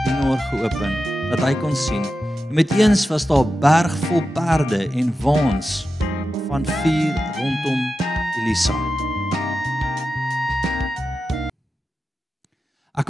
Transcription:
0.00 0.19 C2 medium
0.00 0.43 G5 loud
0.06 0.27 C3 medium
0.06 0.27 A#3 medium
0.06 0.27 D#4 medium
0.06 0.27 G4 medium
0.06 snare loud
0.06 closed hi-hat medium
0.22 kick medium
0.38 0.54 C2 medium
0.38 0.73 F5 medium
0.38 closed hi-hat medium
0.56 snare soft
0.71 1.00 C2 medium
0.71 1.00 D#3 medium
0.71 1.01 A#3 medium
0.71 1.01 D4 medium
0.71 1.36 D#5 medium
0.71 kick medium
0.71 closed hi-hat medium
1.05 2.19 D#3 medium
1.05 2.19 A#3 medium
1.05 2.20 F4 medium
1.05 closed hi-hat medium
1.22 1.65 G2 medium
1.37 1.58 C3 medium
1.37 1.59 A#3 medium
1.37 1.59 D#4 medium
1.37 1.59 G4 medium
1.37 2.67 C5 medium
1.37 snare loud
1.37 closed hi-hat medium
1.71 2.00 C3 medium
1.71 closed hi-hat medium
1.88 2.09 A#3 soft
1.88 2.08 D#4 soft
1.88 2.08 G4 medium
1.88 kick medium
2.04 closed hi-hat medium
2.21 2.50 A#2 medium
2.37 closed hi-hat medium
2.70 2.90 C3 medium
2.70 3.00 C3 medium
2.70 2.91 A#3 medium
2.70 2.91 D#4 medium
2.70 2.91 G4 loud
2.70 snare loud
2.70 closed hi-hat medium
2.87 kick medium
3.03 closed hi-hat medium
3.21 3.35 C2 medium
3.36 3.80 G2 loud
3.36 3.65 D#3 medium
3.36 3.65 A#3 medium
3.36 3.66 D4 medium
3.36 kick medium
3.36 closed hi-hat medium
3.69 4.84 D#3 medium
3.69 4.84 A#3 medium
3.69 4.84 D4 medium
3.69 closed hi-hat medium
3.86 4.29 G2 medium
4.02 4.23 C3 medium
4.02 4.23 A#3 medium
4.02 4.23 D#4 medium
4.02 4.23 G4 medium
4.02 snare loud
4.02 closed hi-hat medium
4.35 4.79 C3 medium
4.35 closed hi-hat medium
4.51 4.73 A#3 soft
4.51 4.72 D#4 medium
4.51 4.72 G4 medium
4.51 kick medium
4.68 closed hi-hat medium
4.85 5.15 C3 medium
5.02 closed hi-hat medium
5.19 5.48 C2 medium
5.19 snare soft
5.34 5.55 C3 medium
5.34 5.55 A#3 medium
5.34 5.56 D#4 medium
5.34 5.56 G4 medium
5.34 snare loud
5.34 closed hi-hat medium
5.51 kick medium
5.68 5.83 G1 medium
5.68 open hi-hat medium
5.85 5.99 F1 medium
6.00 6.30 F2 medium
6.00 6.21 F3 medium
6.00 6.29 G3 medium
6.00 6.29 G#3 medium
6.00 6.21 C4 medium
6.00 6.30 D#4 medium
6.00 6.22 D#4 medium
6.00 6.22 G#4 medium
6.00 kick loud
6.00 closed hi-hat medium
6.33 7.48 G3 medium
6.33 7.48 G#3 medium
6.33 7.48 D#4 medium
6.33 closed hi-hat medium
6.50 6.94 C2 medium
6.67 6.87 F3 medium
6.67 6.88 C4 medium
6.67 6.88 D#4 medium
6.67 6.88 G#4 medium
6.67 7.31 F5 medium
6.67 snare loud
6.67 closed hi-hat medium
7.00 7.29 F3 medium
7.00 closed hi-hat medium
7.16 7.38 C4 soft
7.16 7.37 D#4 soft
7.16 7.36 G#4 medium
7.16 kick medium
7.33 7.97 G#5 medium
7.33 closed hi-hat medium
7.50 7.79 D3 medium
7.66 closed hi-hat medium
7.99 8.20 F3 medium
7.99 8.29 F3 medium
7.99 8.20 C4 medium
7.99 8.20 D#4 medium
7.99 8.21 G#4 medium
7.99 snare loud
7.99 closed hi-hat medium
8.03 8.64 A#5 loud
8.16 kick medium
8.33 closed hi-hat medium
8.49 8.64 F2 medium
8.65 9.10 C2 loud
8.65 8.86 C3 medium
8.65 8.94 A#3 medium
8.65 8.86 A#3 medium
8.65 8.95 D4 medium
8.65 8.86 D#4 medium
8.65 8.95 D#4 medium
8.65 8.87 G4 medium
8.65 kick loud
8.65 closed hi-hat medium
8.70 9.30 C6 medium
8.98 10.13 A#3 medium
8.98 10.13 D4 medium
8.98 10.14 D#4 medium
8.98 closed hi-hat medium
9.16 9.59 G2 medium
9.31 9.52 C3 medium
9.31 9.52 A#3 medium
9.31 9.53 D#4 medium
9.31 9.53 G4 medium
9.31 9.95 A#5 loud
9.31 snare loud
9.31 closed hi-hat medium
9.65 10.09 C3 medium
9.65 closed hi-hat medium
9.81 10.03 A#3 soft
9.81 10.02 D#4 soft
9.81 10.02 G4 soft
9.81 kick medium
9.97 11.00 A#5 loud
9.97 closed hi-hat medium
10.15 10.44 C3 medium
10.30 closed hi-hat medium
10.49 10.78 C2 medium
10.49 snare soft
10.63 10.85 C3 medium
10.63 10.85 A#3 medium
10.63 10.85 D#4 medium
10.63 10.85 G4 medium
10.63 snare loud
10.63 closed hi-hat medium
10.81 kick medium
10.96 11.13 C2 medium
10.96 11.35 F#5 medium
10.96 closed hi-hat medium
11.30 11.50 C2 medium
11.30 11.50 A#3 medium
11.30 11.50 D4 medium
11.30 11.50 D#4 medium
11.30 11.50 F5 medium
11.30 kick medium
11.30 closed hi-hat medium

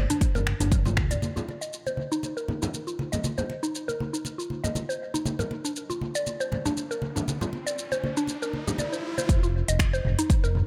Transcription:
0.10 0.21 D4 loud
0.10 closed hi-hat medium
0.10 high conga medium
0.10 shaker medium
0.21 kick loud
0.21 closed hi-hat soft
0.21 muted conga medium
0.21 shaker medium
0.35 0.54 G1 medium
0.35 0.42 A#4 loud
0.35 low conga medium
0.35 shaker soft
0.47 finger snap medium
0.47 high conga medium
0.60 0.98 G1 medium
0.60 0.67 D4 medium
0.60 closed hi-hat medium
0.60 low conga medium
0.60 shaker medium
0.72 kick loud
0.72 closed hi-hat soft
0.72 high tom medium
0.72 muted conga soft
0.72 shaker medium
0.85 0.96 F4 medium
0.85 high tom medium
0.85 high conga loud
0.85 low conga medium
0.85 shaker soft
0.97 1.17 D2 medium
0.97 finger snap medium
0.97 kick medium
0.97 mid tom medium
0.97 high conga medium
1.11 1.21 D5 loud
1.11 closed hi-hat medium
1.11 mid tom medium
1.11 muted conga medium
1.11 shaker medium
1.22 high conga loud
1.22 shaker medium
1.36 1.46 F4 medium
1.36 low conga loud
1.36 shaker soft
1.49 muted conga medium
1.61 1.72 D#5 medium
1.61 shaker medium
1.73 shaker medium
1.86 1.97 C5 loud
1.86 muted conga soft
1.86 shaker soft
1.97 high conga medium
2.12 2.23 D#4 loud
2.12 shaker medium
2.23 muted conga soft
2.23 shaker medium
2.37 2.43 A#4 medium
2.37 shaker soft
2.48 high conga medium
2.48 low conga medium
2.62 2.68 D#4 medium
2.62 low conga loud
2.62 shaker medium
2.74 muted conga soft
2.74 shaker medium
2.87 2.98 F4 medium
2.87 shaker soft
2.99 high conga medium
3.12 3.23 D#5 medium
3.12 muted conga medium
3.12 low conga medium
3.12 shaker medium
3.24 high conga loud
3.24 shaker medium
3.38 3.49 C5 loud
3.38 low conga medium
3.38 shaker soft
3.50 muted conga soft
3.63 3.74 D#4 medium
3.63 shaker medium
3.75 shaker medium
3.88 3.94 A#4 loud
3.88 muted conga soft
3.88 shaker soft
4.00 high conga medium
4.13 4.20 D#4 medium
4.13 shaker medium
4.25 muted conga soft
4.25 shaker medium
4.38 4.49 F4 medium
4.38 shaker soft
4.50 high conga medium
4.64 4.74 D#5 medium
4.64 low conga loud
4.64 shaker medium
4.75 muted conga soft
4.75 high conga loud
4.75 shaker medium
4.89 5.00 C5 medium
4.89 shaker soft
5.14 5.25 D#4 loud
5.14 muted conga soft
5.14 shaker medium
5.25 riser medium
5.25 high conga loud
5.25 shaker medium
5.39 5.46 A#4 loud
5.39 low conga loud
5.39 shaker soft
5.51 muted conga soft
5.65 5.71 D4 medium
5.65 shaker medium
5.76 shaker medium
5.90 6.00 F4 medium
5.90 muted conga soft
5.90 shaker soft
6.01 high conga medium
6.15 6.26 D5 loud
6.15 shaker medium
6.27 muted conga medium
6.27 shaker medium
6.40 6.51 C5 loud
6.40 shaker soft
6.52 high conga medium
6.52 low conga medium
6.66 6.76 D4 loud
6.66 low conga loud
6.66 shaker medium
6.77 muted conga soft
6.77 shaker medium
6.91 6.97 A#4 loud
6.91 shaker soft
7.02 high conga medium
7.16 7.22 D4 medium
7.16 muted conga soft
7.16 low conga loud
7.16 shaker medium
7.28 high conga loud
7.28 shaker medium
7.41 7.52 F4 medium
7.41 low conga loud
7.41 shaker soft
7.53 muted conga soft
7.67 7.77 D5 medium
7.67 shaker medium
7.78 shaker medium
7.92 8.03 C5 loud
7.92 muted conga soft
7.92 shaker soft
8.04 high conga medium
8.17 8.28 D4 loud
8.17 shaker medium
8.27 muted conga soft
8.27 shaker medium
8.42 8.48 A#4 loud
8.42 shaker soft
8.53 high conga medium
8.67 8.74 G4 medium
8.67 low conga loud
8.67 shaker medium
8.78 8.91 D5 medium
8.78 muted conga soft
8.78 high conga medium
8.78 shaker medium
8.93 9.03 C5 medium
8.93 shaker soft
9.18 9.28 C5 loud
9.18 muted conga soft
9.18 shaker medium
9.29 9.63 F1 loud
9.29 kick loud
9.29 closed hi-hat soft
9.29 shaker medium
9.43 9.53 F4 medium
9.43 shaker soft
9.68 10.00 F1 medium
9.68 9.79 D#5 loud
9.68 closed hi-hat medium
9.68 shaker medium
9.79 finger snap loud
9.79 kick loud
9.79 closed hi-hat soft
9.79 shaker medium
9.93 10.04 C5 loud
9.93 shaker soft
10.05 10.15 F1 loud
10.05 mid tom medium
10.19 10.30 D#4 loud
10.19 closed hi-hat medium
10.19 shaker medium
10.30 kick loud
10.30 closed hi-hat soft
10.30 shaker medium
10.44 10.62 F1 medium
10.44 10.50 A#4 loud
10.44 shaker soft
10.55 mid tom medium

